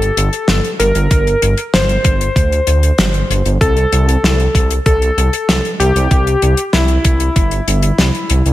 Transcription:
0.00 0.10 G1 medium
0.00 0.67 A4 medium
0.00 closed hi-hat soft
0.17 0.29 G1 loud
0.17 closed hi-hat loud
0.33 closed hi-hat medium
0.48 0.61 G1 medium
0.48 snare loud
0.48 closed hi-hat medium
0.64 closed hi-hat soft
0.79 0.92 G1 loud
0.79 1.61 A#4 medium
0.79 closed hi-hat loud
0.95 1.07 G1 medium
0.95 closed hi-hat medium
1.11 1.35 G1 medium
1.11 kick loud
1.11 closed hi-hat medium
1.27 closed hi-hat soft
1.42 1.54 G1 medium
1.42 closed hi-hat medium
1.57 closed hi-hat medium
1.74 1.98 G1 medium
1.74 3.49 C5 medium
1.74 snare loud
1.74 closed hi-hat medium
1.89 closed hi-hat soft
2.04 2.29 G1 medium
2.04 kick loud
2.04 closed hi-hat loud
2.21 closed hi-hat medium
2.36 2.60 D2 medium
2.36 kick loud
2.36 closed hi-hat medium
2.52 closed hi-hat soft
2.67 2.91 D2 loud
2.67 closed hi-hat medium
2.83 closed hi-hat medium
2.98 3.23 G1 medium
2.98 snare loud
2.98 closed hi-hat medium
3.14 closed hi-hat soft
3.30 3.42 G1 medium
3.30 closed hi-hat medium
3.45 3.58 G1 medium
3.45 closed hi-hat medium
3.61 3.85 C2 loud
3.61 4.74 A4 loud
3.61 kick loud
3.61 closed hi-hat medium
3.77 closed hi-hat soft
3.92 4.17 C2 loud
3.92 closed hi-hat medium
4.09 closed hi-hat medium
4.23 4.48 C2 loud
4.23 snare loud
4.23 closed hi-hat medium
4.40 closed hi-hat soft
4.55 4.79 C2 medium
4.55 kick loud
4.55 closed hi-hat medium
4.71 closed hi-hat medium
4.86 5.10 C2 medium
4.86 5.67 A4 medium
4.86 kick loud
4.86 closed hi-hat medium
5.02 closed hi-hat soft
5.17 5.29 C2 loud
5.17 closed hi-hat medium
5.33 closed hi-hat medium
5.48 5.61 C2 medium
5.48 snare loud
5.48 closed hi-hat medium
5.65 closed hi-hat soft
5.80 5.92 C2 loud
5.80 6.61 G4 medium
5.80 closed hi-hat medium
5.95 6.08 C2 medium
5.95 closed hi-hat medium
6.11 6.35 C2 medium
6.11 kick loud
6.11 closed hi-hat medium
6.27 closed hi-hat soft
6.42 6.54 C2 medium
6.42 closed hi-hat medium
6.57 closed hi-hat medium
6.73 6.98 C2 medium
6.73 8.48 E4 medium
6.73 snare loud
6.73 closed hi-hat medium
6.88 closed hi-hat soft
7.04 7.29 C2 medium
7.04 kick loud
7.04 closed hi-hat loud
7.20 closed hi-hat medium
7.36 7.60 G1 medium
7.36 kick loud
7.36 closed hi-hat medium
7.51 closed hi-hat soft
7.67 7.92 G1 medium
7.67 closed hi-hat medium
7.82 closed hi-hat medium
7.98 8.11 C2 medium
7.98 snare loud
7.98 closed hi-hat medium
8.15 closed hi-hat soft
8.30 8.42 C2 medium
8.30 closed hi-hat loud
8.46 8.52 C2 medium
8.46 closed hi-hat medium

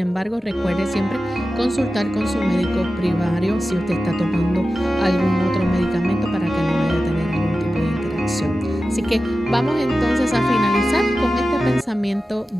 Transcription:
0.50 0.90 C#2 medium
0.50 0.95 C#4 medium
0.50 0.68 F4 medium
0.72 0.89 F4 medium
0.93 1.33 G#2 medium
0.93 1.37 C4 medium
0.93 1.10 C#4 medium
1.15 1.31 F4 medium
1.36 1.76 C#2 medium
1.36 1.77 A#3 medium
1.36 1.53 C#4 medium
1.57 1.74 F4 medium
1.78 1.98 G#2 medium
1.78 2.23 G#3 medium
1.78 1.95 C#4 medium
2.00 2.17 D#4 medium
2.20 2.60 C#2 medium
2.20 2.38 C#4 medium
2.20 2.63 C#4 medium
2.42 2.59 A#3 medium
2.63 3.03 C#2 medium
2.63 2.87 A#3 medium
2.63 2.80 F4 medium
2.84 3.30 G#3 medium
2.84 3.02 F4 medium
3.05 3.45 G#2 medium
3.05 3.23 C#4 medium
3.26 3.51 F3 medium
3.26 3.44 F4 medium
3.48 3.88 C#2 medium
3.48 3.72 A#3 medium
3.48 3.65 C#4 medium
3.70 4.55 G#3 medium
3.70 3.87 F4 medium
3.91 4.11 G#2 medium
3.91 4.08 C#4 medium
4.13 4.30 D#4 medium
4.34 4.74 C#2 medium
4.34 4.51 C#4 medium
4.55 4.72 A#3 medium
4.76 5.16 C#2 medium
4.76 5.21 C#4 medium
4.76 4.93 F4 medium
4.97 5.14 F4 medium
5.19 5.59 G#2 medium
5.19 5.64 C4 medium
5.19 5.36 C#4 medium
5.40 5.57 F4 medium
5.61 6.01 C#2 medium
5.61 6.06 A#3 medium
5.61 5.78 C#4 medium
5.83 6.00 F4 medium
6.05 6.24 G#2 medium
6.05 6.47 G#3 medium
6.05 6.21 C#4 medium
6.26 6.43 D#4 medium
6.47 6.86 C#2 medium
6.47 6.64 C#4 medium
6.47 6.91 C#4 medium
6.69 6.85 A#3 medium
6.89 7.29 C#2 medium
6.89 7.11 A#3 medium
6.89 7.07 F4 medium
7.12 7.56 G#3 medium
7.12 7.28 F4 medium
7.33 7.72 G#2 medium
7.33 7.49 C#4 medium
7.54 7.77 F3 medium
7.54 7.71 F4 medium
7.76 8.15 C#2 medium
7.76 7.98 A#3 medium
7.76 7.92 C#4 medium
7.96 8.82 G#3 medium
7.96 8.14 F4 medium
8.18 8.38 G#2 medium
8.18 8.35 C#4 medium
8.39 8.59 F2 medium
8.39 8.56 D#4 medium
8.61 8.80 D#2 medium
8.61 8.78 C#4 medium
8.82 9.02 C#2 medium
8.82 8.99 A#3 medium
9.03 9.42 C#2 medium
9.03 9.49 A#3 medium
9.03 9.21 F4 medium
9.25 9.42 F4 medium
9.46 9.86 C3 medium
9.46 9.63 C4 medium
9.46 9.92 C4 medium
9.68 9.85 F4 medium
9.89 10.29 C#2 medium
9.89 10.06 D#4 medium
9.89 10.32 D#4 medium
10.11 10.27 F4 medium
10.31 10.52 C3 medium
10.31 10.48 C4 medium
10.31 10.77 F4 medium
10.53 10.70 C#4 medium
10.74 11.14 C#2 medium
10.74 10.91 C4 medium
10.74 11.17 G#4 medium
10.95 11.12 A#3 medium
11.16 11.56 C#2 medium
11.16 11.34 F4 medium
11.16 11.62 F4 medium
11.38 11.55 F4 medium
11.60 11.81 C3 medium
11.60 11.76 C4 medium
11.60 11.81 D#4 medium

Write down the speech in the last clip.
embargo, recuerde siempre consultar con su médico primario si usted está tomando algún otro medicamento para que no vaya a tener algún tipo de interacción. Así que vamos entonces a finalizar con este pensamiento